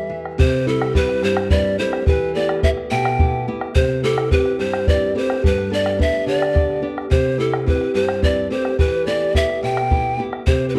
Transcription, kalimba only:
0.00 0.18 B4 medium
0.39 0.65 G4 medium
0.67 0.95 E4 medium
0.96 1.22 G4 medium
1.24 1.52 G4 medium
1.52 1.80 B4 medium
1.80 2.08 A4 medium
2.08 2.36 G4 medium
2.36 2.62 A4 medium
2.64 2.76 B4 medium
2.92 3.51 E5 medium
3.76 4.02 G4 medium
4.05 4.31 E4 medium
4.32 4.59 G4 medium
4.60 4.86 G4 medium
4.88 5.16 B4 medium
5.16 5.42 A4 medium
5.43 5.69 G4 medium
5.70 5.97 A4 medium
6.00 6.26 B4 medium
6.28 6.87 G4 medium
7.12 7.38 G4 medium
7.41 7.68 E4 medium
7.68 7.94 G4 medium
7.97 8.24 G4 medium
8.24 8.50 B4 medium
8.52 8.78 A4 medium
8.79 9.07 G4 medium
9.08 9.36 A4 medium
9.36 9.62 B4 medium
9.64 10.23 E5 medium
10.48 10.67 G4 medium
10.69 10.75 G4 soft

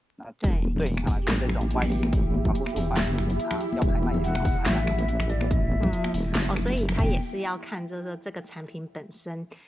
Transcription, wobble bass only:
0.44 1.17 E1 loud
1.28 2.54 A1 medium
2.76 3.07 E1 medium
3.08 3.38 F#1 medium
3.82 4.55 E1 loud
4.66 5.92 A1 medium
6.14 6.35 E1 medium
6.35 6.98 F#1 medium
6.99 7.18 E1 loud

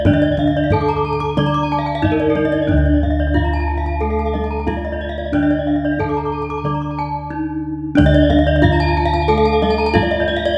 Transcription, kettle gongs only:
0.00 1.36 D2 loud
0.06 2.00 D4 medium
1.38 3.32 D3 medium
2.03 2.11 D#4 soft
2.68 4.63 D4 medium
2.73 6.63 D2 loud
3.35 3.43 D#4 soft
4.67 4.75 D#4 soft
5.32 7.27 D4 medium
5.98 6.06 D#4 soft
6.64 8.59 D3 medium
7.31 7.39 D#4 soft
7.95 9.91 D4 medium
8.00 10.57 D2 medium
8.62 8.70 D#4 soft
9.94 10.02 D#4 soft

